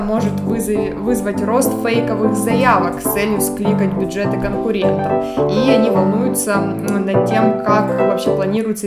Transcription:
0.17 G1 G2
0.46 B3 D4 G4
0.75 D2 D3
1.07 B3 D4 G4
1.34 G2 B3
1.63 A2 C4
1.93 B2 D4
2.23 A2 C4
2.50 G1 G2
2.78 B3 D4 G4
3.05 D2 D3
3.36 B3 D4 G4
3.65 G1 G2
3.96 C4 E4 G4
4.24 C2 C3
4.53 C4 E4 G4
4.82 G1 G2 G4 B4 D5
4.99 G5
5.10 B3 D4 G4 B4 E5
5.37 D2 D3 F#4 A4 D5
5.56 C5
5.68 C4 D4 F#4 A4 C5 E5
5.85 G4 B4 D5
5.94 G1 G2
6.24 B3 D4 G4
6.54 A1 A2
6.85 A3 C4 F#4
7.14 B1 B2 G4 B4 D5
7.31 G5
7.40 G3 B3 G4 B4 E5
7.67 C2 C3 D5
7.89 C5
7.98 G3 B3 G4 B4 C5 E5
8.25 D2 D3 G4 B4 D5

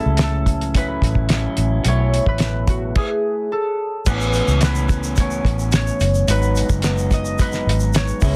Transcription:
Already playing: A2 F#3 C#4 E4 F#4 A4
0.06 C#2
0.17 snare, closed hi-hat
0.23 A4
0.46 kick, closed hi-hat
0.61 closed hi-hat
0.74 A2 F#3 C#4 E4 B4, kick, closed hi-hat
1.02 A1, kick, closed hi-hat
1.15 kick
1.29 A2 F#3 C#4 E4, snare, closed hi-hat
1.57 A1, closed hi-hat
1.84 B1 B2 F#3 A3, closed hi-hat
1.88 E4 C#5
2.14 closed hi-hat
2.26 A1 B4, kick
2.38 snare, closed hi-hat
2.67 F#4, kick, closed hi-hat
2.95 G#4, kick, crash
3.52 A4
4.06 A1 A2 E3 B3 C#4 B4, kick, crash, shaker
4.21 shaker
4.33 closed hi-hat, shaker
4.48 C#2, shaker
4.61 A2 E3 B3 C#4 B4, snare, closed hi-hat, shaker
4.75 shaker
4.89 kick, closed hi-hat, shaker
5.04 shaker
5.15 A2 E3, kick, closed hi-hat, shaker
5.20 B3 C#4 C#5
5.31 shaker
5.45 A1, kick, closed hi-hat
5.59 shaker
5.72 C#5, snare, closed hi-hat, shaker
5.87 shaker
6.00 F#1, closed hi-hat, shaker
6.14 shaker
6.28 G#1 G#2 F#3 B3 D#4 B4, closed hi-hat, shaker
6.42 shaker
6.56 closed hi-hat, shaker
6.69 F#1, kick, shaker
6.82 G#2 F#3 B3 D#4, snare, closed hi-hat, shaker
6.98 shaker
7.11 D#5, kick, closed hi-hat, shaker
7.25 shaker
7.38 G#2 F#3 B3 D#4 B4, kick, closed hi-hat, shaker
7.52 snare, shaker
7.67 G#1, closed hi-hat
7.80 shaker
7.93 C#5, snare, closed hi-hat, shaker
8.08 shaker
8.21 C#2 C#3 G#3 B3 E4, kick, open hi-hat, shaker

